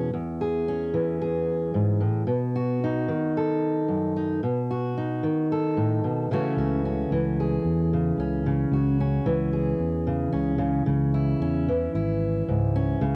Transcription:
Already playing: E2
0.14 E2
0.41 G#4
0.68 C#4
0.94 E3
1.22 G#4
1.74 G#2
2.01 A2
2.27 B2
2.56 F#4
2.84 D#4
3.08 D#3
3.37 A4
3.88 F#2
4.16 D#4
4.43 B2
4.71 F#4
4.97 D#4
5.23 D#3
5.52 A4
5.77 A2
6.04 B2
6.31 C#3 E3 A3 C#4 F#4
6.57 C#2 F#4
6.85 C#4
7.11 C#2 E3
7.40 G#4
7.64 E2
7.93 C#3
8.17 C#2 C#4
8.46 C#3
8.71 C#2 F#4
9.00 C#4
9.26 C#2 E3
9.53 G#4
9.79 E2
10.07 C#3
10.32 C#2 C#4
10.58 C#3
10.86 C#2 C#3
11.14 E4
11.40 E2 C#4
11.68 E3
11.94 G#1 E4
12.48 C#2 G#2
12.76 C#4
13.01 C#2 C#3

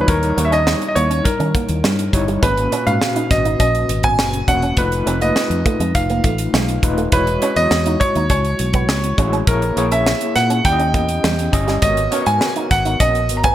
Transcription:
0.01 B4
0.07 D#2 G3 D#4 E4 A#4 C#5, kick, closed hi-hat
0.23 muted clean electric guitar stroke, closed hi-hat
0.37 D#2 G3 A#3 D#4 E4 C#5, closed hi-hat
0.45 E5
0.52 C#4 D#5, closed hi-hat
0.67 muted clean electric guitar stroke, snare
0.82 closed hi-hat
0.88 D#5
0.95 D#2 A#3 C#5, closed hi-hat
1.10 C#4, closed hi-hat
1.25 A#4, muted clean electric guitar stroke, muted fingered electric bass stroke, kick, closed hi-hat
1.40 D#3 C#4, closed hi-hat
1.55 A#3, kick, closed hi-hat
1.69 D#2, closed hi-hat
1.84 G2 G3, snare
1.99 closed hi-hat
2.13 G1 G3 D#4 E4 C#5, muted clean electric guitar stroke, kick, closed hi-hat
2.28 G3, closed hi-hat
2.42 G#1 G#3 A#3 C#4 F#4 B4, kick, closed hi-hat
2.57 muted clean electric guitar stroke, closed hi-hat
2.72 A#2 C#4 F#4 B4, closed hi-hat
2.87 G#2 F5, closed hi-hat
3.02 snare
3.16 D#4, closed hi-hat
3.31 G#1 D#5, muted clean electric guitar stroke, kick, snare, closed hi-hat
3.45 D#4, closed hi-hat
3.60 A#1 C#4 D#5, kick, closed hi-hat
3.75 closed hi-hat
3.89 G#1, muted clean electric guitar stroke, closed hi-hat
4.03 B3 G#5, kick, closed hi-hat
4.18 F#1, muted clean electric guitar stroke, snare
4.33 closed hi-hat
4.48 E1 A#3 C#4 F#4 B4 F#5, kick, closed hi-hat
4.62 C#4, closed hi-hat
4.77 F1 A3 D#4 F4 B4, kick, closed hi-hat
4.92 muted clean electric guitar stroke, closed hi-hat
5.06 F1 A3 C4 D#4 F4 B4, closed hi-hat
5.21 A#3 D#5, closed hi-hat
5.36 muted clean electric guitar stroke, snare
5.50 F2, closed hi-hat
5.66 A3, kick, closed hi-hat
5.80 F2 G#3, closed hi-hat
5.95 F1 F5, muted clean electric guitar stroke, kick, closed hi-hat
6.10 A#3, closed hi-hat
6.24 A1 A3, kick, closed hi-hat
6.38 closed hi-hat
6.53 B1 G#3, snare
6.68 closed hi-hat
6.83 D#1 A3 D#4 F4 B4, muted clean electric guitar stroke, kick, closed hi-hat
6.98 A3, closed hi-hat
7.12 E1 G#3 E4 F#4 B4 C#5, kick, closed hi-hat
7.27 muted clean electric guitar stroke, closed hi-hat
7.41 G#3 C#4 E4 F#4 C#5, closed hi-hat
7.56 E2 D#5, closed hi-hat
7.71 E2, snare
7.86 D#4, closed hi-hat
8.00 C#5, muted clean electric guitar stroke, kick, closed hi-hat
8.15 D#2 D#4, closed hi-hat
8.30 C#2 C#4 C#5, kick, closed hi-hat
8.45 closed hi-hat
8.59 B1, muted clean electric guitar stroke, closed hi-hat
8.73 B3, kick, closed hi-hat
8.88 C#2, muted clean electric guitar stroke, snare
9.04 closed hi-hat
9.18 A1 G#3 C#4 E4 F#4 C#5, kick, closed hi-hat
9.33 C#4, closed hi-hat
9.47 A#1 A#3 E4 G#4 A#4 C#5, kick, closed hi-hat
9.62 muted clean electric guitar stroke, closed hi-hat
9.76 A#1 A#3 E4 G#4 C#5, closed hi-hat
9.91 C#4 E5, closed hi-hat
10.07 muted clean electric guitar stroke, snare
10.21 closed hi-hat
10.35 A#2 A#3 F#5, snare, closed hi-hat
10.50 C#4, closed hi-hat
10.65 D#2 C#4 E4 G4 D5 G5, muted clean electric guitar stroke, kick, closed hi-hat
10.73 D#5
10.80 C#4, closed hi-hat
10.94 E2 A#3, kick, closed hi-hat
11.09 closed hi-hat
11.24 E2 G3, snare
11.39 closed hi-hat
11.52 G1 C#4 E4 G4 D#5, muted clean electric guitar stroke, kick, closed hi-hat
11.68 G3, snare, closed hi-hat
11.82 G#1 G#3 B3 F#4 A#4 C#5 D#5, kick, closed hi-hat
11.97 muted clean electric guitar stroke, closed hi-hat
12.11 B3 C#4 F#4 A#4 C#5, closed hi-hat
12.26 G#2 G#5, closed hi-hat
12.41 snare
12.56 D#4, closed hi-hat
12.71 G#1 F#5, muted clean electric guitar stroke, kick, snare, closed hi-hat
12.85 D#4, closed hi-hat
13.00 A#1 C#4 D#5, kick, closed hi-hat
13.15 closed hi-hat
13.29 G#1, muted clean electric guitar stroke, closed hi-hat
13.37 A#5
13.44 B3 G#5, kick, closed hi-hat

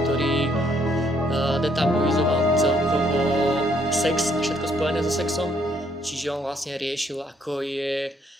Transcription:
Already playing: E1 E2 B2 G#3 E4 G#4 D#5 E5 G#5
0.21 E4 G#4
0.53 G#3 C#5
0.85 E4 G#5
1.18 G#4 D#5
1.50 E4 G#4
1.79 F1 F2 G#3 D#4 G#4 F5
1.84 F3 D#5
1.89 F3
1.93 G#3
2.00 D#4
2.08 G#4
2.14 D#5

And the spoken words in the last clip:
ktorý uh, detabuizoval celkovo sex a všetko spojené so sexom. Čiže on vlastne riešil, ako je